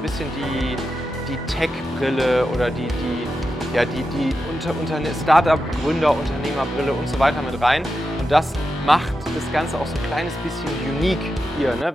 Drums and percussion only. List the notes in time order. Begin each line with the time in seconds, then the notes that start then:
0.08 kick, open hi-hat
0.43 open hi-hat
0.61 kick
0.78 snare, open hi-hat
0.96 snare
1.13 open hi-hat
1.49 kick, open hi-hat
1.84 open hi-hat
2.20 snare, open hi-hat
2.54 kick, open hi-hat
2.89 kick, open hi-hat
3.25 open hi-hat
3.43 kick
3.60 snare, open hi-hat
3.79 snare
3.96 open hi-hat
4.14 snare
4.31 kick, open hi-hat
4.68 open hi-hat
5.04 snare
5.21 high tom
5.38 mid tom
5.56 floor tom
5.73 kick, crash
6.08 open hi-hat
6.25 kick
6.44 snare, open hi-hat
6.62 snare
6.79 open hi-hat
7.13 kick, open hi-hat
7.49 open hi-hat
7.84 snare, open hi-hat
8.19 kick, open hi-hat
8.55 kick, open hi-hat
8.90 open hi-hat
9.08 kick
9.26 snare, open hi-hat
9.43 snare
9.61 open hi-hat
9.95 kick, open hi-hat
10.31 open hi-hat
10.66 snare, open hi-hat
11.01 kick, open hi-hat
11.36 kick, open hi-hat
11.72 open hi-hat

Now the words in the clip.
bisschen die, die Tech-Brille oder die, die, ja, die, die unter, unter Startup-Gründer, Unternehmerbrille und so weiter mit rein. Und das macht das Ganze auch so ein kleines bisschen unique hier, ne,